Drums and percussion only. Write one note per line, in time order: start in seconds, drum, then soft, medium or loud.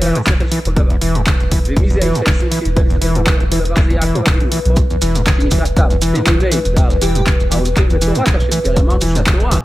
0.02 open hi-hat loud
0.15 closed hi-hat medium
0.27 kick loud
0.27 clap loud
0.27 closed hi-hat medium
0.40 closed hi-hat soft
0.52 open hi-hat loud
0.65 closed hi-hat soft
0.76 kick loud
0.76 closed hi-hat medium
0.90 closed hi-hat soft
1.01 open hi-hat loud
1.15 closed hi-hat medium
1.27 kick loud
1.27 clap loud
1.27 closed hi-hat soft
1.40 closed hi-hat soft
1.52 kick medium
1.52 open hi-hat loud
1.65 closed hi-hat soft
1.76 kick loud
1.76 closed hi-hat soft
1.90 closed hi-hat soft
2.02 open hi-hat loud
2.15 closed hi-hat soft
2.27 kick loud
2.27 clap loud
2.27 closed hi-hat soft
2.40 closed hi-hat soft
2.52 open hi-hat loud
2.65 closed hi-hat soft
2.77 kick loud
2.77 closed hi-hat medium
2.90 closed hi-hat soft
3.02 open hi-hat loud
3.15 closed hi-hat soft
3.27 kick loud
3.27 clap loud
3.27 closed hi-hat medium
3.40 closed hi-hat soft
3.52 open hi-hat loud
3.65 closed hi-hat soft
3.77 kick loud
3.77 clap medium
3.77 closed hi-hat soft
3.90 closed hi-hat soft
4.02 open hi-hat loud
4.15 closed hi-hat soft
4.27 kick loud
4.27 clap loud
4.27 closed hi-hat soft
4.40 closed hi-hat soft
4.52 open hi-hat loud
4.65 closed hi-hat soft
4.76 kick loud
4.76 closed hi-hat soft
4.76 maracas medium
4.90 closed hi-hat soft
4.90 maracas soft
5.02 open hi-hat loud
5.02 maracas loud
5.15 closed hi-hat medium
5.15 maracas soft
5.27 kick loud
5.27 clap loud
5.27 closed hi-hat soft
5.27 maracas soft
5.40 closed hi-hat soft
5.40 maracas soft
5.51 kick medium
5.51 open hi-hat loud
5.51 maracas medium
5.65 closed hi-hat soft
5.65 maracas soft
5.77 kick loud
5.77 closed hi-hat soft
5.77 maracas medium
5.90 closed hi-hat soft
5.90 maracas soft
6.02 open hi-hat loud
6.02 maracas loud
6.15 closed hi-hat soft
6.15 maracas soft
6.26 kick loud
6.26 clap loud
6.26 closed hi-hat soft
6.26 maracas medium
6.40 closed hi-hat soft
6.40 maracas soft
6.52 open hi-hat loud
6.52 maracas medium
6.65 closed hi-hat soft
6.65 maracas soft
6.77 kick loud
6.77 closed hi-hat medium
6.77 maracas medium
6.90 closed hi-hat soft
6.90 maracas soft
7.02 open hi-hat loud
7.02 maracas medium
7.15 closed hi-hat medium
7.15 maracas soft
7.26 kick loud
7.26 clap loud
7.26 closed hi-hat medium
7.26 maracas soft
7.40 closed hi-hat soft
7.40 maracas soft
7.52 open hi-hat loud
7.52 maracas medium
7.65 closed hi-hat medium
7.65 maracas soft
7.77 kick loud
7.77 clap medium
7.77 closed hi-hat soft
7.77 maracas soft
7.90 closed hi-hat soft
7.90 maracas soft
8.02 open hi-hat loud
8.02 maracas medium
8.15 closed hi-hat soft
8.15 maracas soft
8.27 kick loud
8.27 clap loud
8.27 closed hi-hat medium
8.27 maracas soft
8.40 closed hi-hat soft
8.40 maracas soft
8.52 open hi-hat loud
8.52 maracas medium
8.65 closed hi-hat medium
8.65 maracas soft
8.76 kick loud
8.76 closed hi-hat medium
8.76 maracas medium
8.90 closed hi-hat soft
8.90 maracas soft
9.01 open hi-hat loud
9.01 maracas medium
9.15 closed hi-hat medium
9.15 maracas soft
9.26 kick loud
9.26 clap loud
9.26 closed hi-hat medium
9.26 maracas soft
9.40 closed hi-hat soft
9.40 maracas soft
9.51 kick medium
9.51 open hi-hat loud
9.51 maracas medium